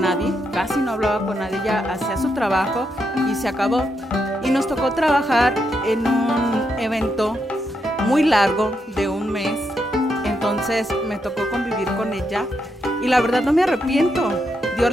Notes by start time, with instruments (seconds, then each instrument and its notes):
Already playing: kora E4
0.00 balafon F4
0.04 kora D4, balafon E4, calabash click
0.13 balafon D4, calabash click
0.21 balafon G3, calabash thump
0.46 calabash click
0.53 kora F4, balafon B4
0.62 calabash thump
0.70 kora G4, balafon B4, calabash click
0.87 calabash click
1.03 kora A4, balafon C5, calabash thump, calabash click
1.19 balafon G3
1.28 calabash click
1.36 balafon E5, calabash click
1.43 calabash thump
1.53 kora G4
1.59 calabash click
1.69 balafon G3 B4, kora F4
1.76 calabash click
1.84 balafon B4, calabash thump, calabash click
2.00 kora E4, calabash click
2.08 calabash click
2.15 balafon C4, calabash thump
2.32 calabash click
2.40 calabash click
2.48 kora D4, balafon E5, calabash click
2.55 calabash thump, calabash click
2.64 kora E4, balafon E5, calabash click
2.82 calabash click
2.97 kora G4, balafon F5, calabash thump, calabash click
3.14 balafon C4, kora G4
3.22 calabash click
3.30 balafon A5, calabash click
3.38 calabash thump
3.54 calabash click
3.62 balafon C4 E5
3.79 balafon E5, calabash thump, calabash click
4.03 calabash click
4.11 balafon G3, kora G4, calabash thump, calabash click
4.27 balafon D5
4.35 calabash click
4.43 kora F4, balafon C5, calabash thump
4.60 balafon G4, calabash click
4.76 kora E4, balafon B4, calabash thump
4.85 calabash click
5.08 kora D4, balafon D4 G4, calabash thump, calabash click
5.32 kora F4
5.40 balafon G4, kora G4, calabash thump
5.49 calabash click
5.56 balafon D4, kora A4, calabash click
5.72 kora B4, calabash thump
5.82 calabash click
5.89 balafon B4
6.05 balafon C4, kora G4, calabash thump, calabash click
6.21 balafon G5
6.29 kora D4, calabash click
6.37 kora E4, balafon F5, calabash thump
6.52 kora C4, balafon C5, calabash click
6.69 balafon E5, calabash thump
6.77 calabash click
7.01 balafon G4 C5, calabash thump, calabash click
7.26 calabash click
7.34 balafon C5, calabash thump
7.42 calabash click
7.50 balafon G4, calabash click
7.66 calabash thump
7.75 calabash click
7.83 kora E4, balafon E5
7.99 balafon G3, kora G4, calabash thump, calabash click
8.15 balafon D5
8.23 calabash click
8.31 balafon C5, calabash thump
8.47 balafon G4, kora B4, calabash click
8.64 balafon B4, calabash thump
8.73 calabash click
8.96 balafon D4 G4, calabash thump, calabash click
9.21 calabash click
9.28 balafon G4, calabash thump
9.38 calabash click
9.44 balafon D4, kora D5, calabash click
9.62 calabash thump
9.70 calabash click
9.77 kora B4, balafon B4
9.93 balafon C4, kora A4, calabash thump, calabash click
10.09 kora G4, calabash click
10.17 calabash click
10.25 kora F4, balafon F5, calabash thump
10.41 kora E4, balafon C5, calabash click
10.58 kora G4, balafon E5, calabash thump
10.65 calabash click
10.74 calabash click
10.90 balafon G4 C5, kora D5, calabash thump, calabash click
11.14 calabash click
11.23 balafon C5, calabash thump
11.37 balafon G4, kora C5, calabash thump
11.54 kora G4, calabash click
11.71 kora A4, balafon E5, calabash click
11.86 balafon G3, kora G4, calabash thump, calabash click
12.03 balafon D5
12.12 calabash click
12.19 balafon C5, calabash thump
12.35 balafon G4, calabash click
12.51 balafon B4, calabash thump
12.59 calabash click
12.84 balafon D4 G4, kora B4, calabash thump, calabash click
13.08 calabash click
13.16 balafon G4, kora D5, calabash thump
13.25 calabash click
13.33 balafon D4, kora F5, calabash click
13.49 calabash thump
13.65 balafon B4, kora E5
13.81 balafon C4, calabash thump, calabash click
13.99 kora D5, balafon G5
14.06 calabash click
14.14 balafon F4, kora E5, calabash thump
14.30 balafon C5, calabash click
14.46 balafon E5, calabash thump
14.55 calabash click
14.63 kora C5
14.79 balafon G4 C5, calabash thump, calabash click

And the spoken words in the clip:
nadie, casi no hablaba con nadie, ella hacía su trabajo y se acabó. Y nos tocó trabajar en un evento muy largo de un mes. Entonces, me tocó convivir con ella y la verdad no me arrepiento Dios